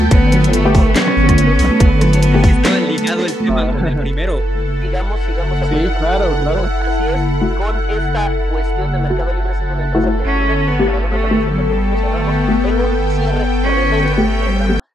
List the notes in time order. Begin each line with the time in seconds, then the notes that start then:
Already playing: B3 A4
0.02 high conga
0.11 G1 B3 A4, kick, closed hi-hat
0.32 closed hi-hat, high conga, low conga
0.44 closed hi-hat
0.53 A3, closed hi-hat
0.65 A3 B3 G4
0.75 kick, open hi-hat, high conga
0.95 C#4, snare, clap, closed hi-hat, low conga
1.08 cross-stick
1.17 G1
1.28 kick, cross-stick, closed hi-hat, high conga
1.38 closed hi-hat
1.59 B1, open hi-hat
1.70 high conga
1.80 G1 B3, kick, closed hi-hat
2.01 cross-stick, closed hi-hat, high conga, low conga
2.13 closed hi-hat
2.22 closed hi-hat
2.34 A3 B3 G4
2.44 kick, open hi-hat, high conga
2.65 cross-stick, snare, clap, closed hi-hat, low conga
2.98 closed hi-hat, high conga
3.07 closed hi-hat
3.19 snare
3.28 open hi-hat
3.40 high conga
3.49 F#1 E4 A4 F#5
4.03 A3 E4 F#4
4.55 A3 E4 F#4
5.72 A3 E4 F#4
7.41 A3 E4 F#4
9.10 A3 E4 F#4
9.95 A3 E4 F#4
10.04 A3 E4 F#4
10.25 G1 B3 C#4 G5
10.68 B3
10.79 A3 B3 G4
10.89 A3
11.10 A3
11.31 A3 B3 G4
11.52 F#3
11.73 G3
11.94 A3
12.48 A3 B3 G4
13.63 C#4
14.05 B3
14.17 A3 B3 G4
14.26 A3
14.47 G3
14.68 F#3 A3 B3 G4